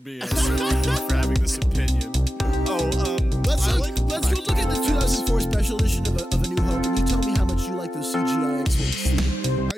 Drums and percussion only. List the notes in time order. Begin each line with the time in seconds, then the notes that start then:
0.31 kick, closed hi-hat
0.45 closed hi-hat
0.58 closed hi-hat
0.70 closed hi-hat
0.84 closed hi-hat
0.96 closed hi-hat
1.10 closed hi-hat
1.23 closed hi-hat
1.36 kick, closed hi-hat
1.49 closed hi-hat
1.62 kick, closed hi-hat
1.75 closed hi-hat
1.88 closed hi-hat
2.01 closed hi-hat
2.14 closed hi-hat
2.27 closed hi-hat
2.40 kick, closed hi-hat
2.53 closed hi-hat
2.66 closed hi-hat
2.79 closed hi-hat
2.92 closed hi-hat
3.05 closed hi-hat
3.18 kick, closed hi-hat
3.32 closed hi-hat
3.44 kick, closed hi-hat
3.58 closed hi-hat
3.71 kick, closed hi-hat
3.84 closed hi-hat
3.97 closed hi-hat
4.10 closed hi-hat
4.23 closed hi-hat
4.35 closed hi-hat
4.49 kick, closed hi-hat
4.62 closed hi-hat
4.75 closed hi-hat
4.88 closed hi-hat
5.01 closed hi-hat
5.14 closed hi-hat
5.27 closed hi-hat
5.40 closed hi-hat
5.53 kick, closed hi-hat
5.66 closed hi-hat
5.79 kick, closed hi-hat
5.92 closed hi-hat
6.05 closed hi-hat
6.18 closed hi-hat
6.32 closed hi-hat
6.44 closed hi-hat
6.57 kick, closed hi-hat
6.71 closed hi-hat
6.84 closed hi-hat
6.97 closed hi-hat
7.10 closed hi-hat
7.23 closed hi-hat
7.36 kick, closed hi-hat
7.49 closed hi-hat
8.66 kick, closed hi-hat, crash
8.92 closed hi-hat
9.18 snare, closed hi-hat
9.44 closed hi-hat